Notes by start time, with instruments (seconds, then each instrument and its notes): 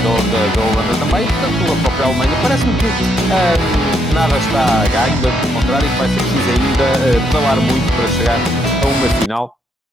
Already playing: picked electric bass B1, distorted electric guitar B2 F#3, lead electric guitar B3 B4
0.16 picked electric bass B1, distorted electric guitar B2 F#3, lead electric guitar G#3 G#4, snare, open hi-hat
0.34 picked electric bass F#2, distorted electric guitar B2 F#3 B3, lead electric guitar F#3 F#4
0.53 picked electric bass E1, distorted electric guitar E2 B2 E3, lead electric guitar G#3 G#4, kick, open hi-hat
0.72 picked electric bass E1, distorted electric guitar E2 B2 E3, lead electric guitar G#3 G#4, kick
0.90 distorted electric guitar E2 B2, picked electric bass E2, snare, open hi-hat
1.09 picked electric bass B1, distorted electric guitar E2 B2, lead electric guitar A3 A4, kick
1.27 picked electric bass A1, distorted electric guitar A2 E3 A3, lead electric guitar B3 B4, kick, open hi-hat
1.46 picked electric bass A1, distorted electric guitar A2 E3, lead electric guitar C#4 C#5
1.66 picked electric bass A1, distorted electric guitar A2 E3, snare, open hi-hat
1.84 picked electric bass E1, distorted electric guitar E2 B2 E3, lead electric guitar B3 B4, kick
2.02 picked electric bass E1, distorted electric guitar E2 B2, lead electric guitar E4 E5, open hi-hat
2.22 picked electric bass E1, distorted electric guitar E2 B2 E3, lead electric guitar D#4 D#5, kick
2.42 distorted electric guitar E2 B2, picked electric bass E2, lead electric guitar C#4 C#5, snare
2.61 picked electric bass A#1, distorted electric guitar E2 B2, floor tom
2.80 picked electric bass B1, distorted electric guitar B2 F#3 B3, lead electric guitar B3 B4, kick, crash
2.99 picked electric bass B1, distorted electric guitar B2 F#3
3.17 picked electric bass B1, distorted electric guitar B2 F#3, lead electric guitar G#3 G#4, snare, open hi-hat
3.36 picked electric bass B1, distorted electric guitar B2 F#3 B3, lead electric guitar F#3 F#4
3.55 picked electric bass E1, distorted electric guitar E2 B2 E3, lead electric guitar G#3 G#4, kick, open hi-hat
3.74 picked electric bass E1, distorted electric guitar E2 B2 E3, lead electric guitar G#3 G#4, kick
3.92 picked electric bass E2, distorted electric guitar E2 B2, snare, open hi-hat
4.12 picked electric bass B1, distorted electric guitar E2 B2, lead electric guitar A3 A4, kick
4.30 picked electric bass A1, distorted electric guitar A2 E3 A3, kick, open hi-hat
4.48 picked electric bass A1, distorted electric guitar A2 E3, lead electric guitar C#4 C#5
4.67 picked electric bass A1, distorted electric guitar A2 E3, snare, open hi-hat
4.85 picked electric bass E1, distorted electric guitar E2 B2 E3, lead electric guitar B3 B4, kick, crash
5.04 picked electric bass E1, distorted electric guitar E2 B2, lead electric guitar E4 E5
5.24 picked electric bass E1, distorted electric guitar E2 B2 E3, lead electric guitar D#4 D#5, kick
5.43 picked electric bass E2, distorted electric guitar E2 B2, lead electric guitar C#4 C#5, snare, open hi-hat
5.61 picked electric bass B1, distorted electric guitar E2 B2, kick
5.80 picked electric bass B1, distorted electric guitar B2 F#3 B3, lead electric guitar B3 B4, kick, open hi-hat
5.98 picked electric bass B1, distorted electric guitar B2 F#3
6.18 picked electric bass B1, distorted electric guitar B2 F#3, lead electric guitar G#3 G#4, snare, open hi-hat
6.36 picked electric bass F#2, distorted electric guitar B2 F#3 B3, lead electric guitar F#3 F#4
6.56 picked electric bass E1, distorted electric guitar E2 B2 E3, lead electric guitar G#3 G#4, kick, open hi-hat
6.75 picked electric bass E1, distorted electric guitar E2 B2 E3, lead electric guitar B3 B4, kick
6.93 distorted electric guitar E2 B2, picked electric bass E2, lead electric guitar C#4 C#5, snare, open hi-hat
7.13 picked electric bass B1, distorted electric guitar E2 B2, lead electric guitar B3 B4, kick
7.30 picked electric bass A1, distorted electric guitar A2 E3 A3, lead electric guitar A3 A4, kick, open hi-hat
7.49 picked electric bass A1, distorted electric guitar A2 E3
7.69 picked electric bass F#1, distorted electric guitar A2 E3, lead electric guitar C#4 C#5, snare, open hi-hat
7.88 picked electric bass E1, distorted electric guitar E2 B2 E3, lead electric guitar B3 B4, kick
8.07 picked electric bass E1, distorted electric guitar E2 B2, open hi-hat
8.26 picked electric bass E1, distorted electric guitar E2 B2 E3, kick
8.45 picked electric bass E2, distorted electric guitar E2 B2, snare, open hi-hat
8.64 picked electric bass B1, distorted electric guitar E2 B2, lead electric guitar E4 E5, snare
8.82 picked electric bass E1, distorted electric guitar E2 B2 E3, kick, crash
9.02 picked electric bass E1
9.11 kick
9.21 picked electric bass E1, lead electric guitar C#4 C#5, snare, crash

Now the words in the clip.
do, da, da, Holanda também, e, portanto, a própria Alemanha. Parece-me que um, nada está a ganho, bem pelo contrário, e que vai ser preciso ainda uh, pedalar muito para chegar a uma final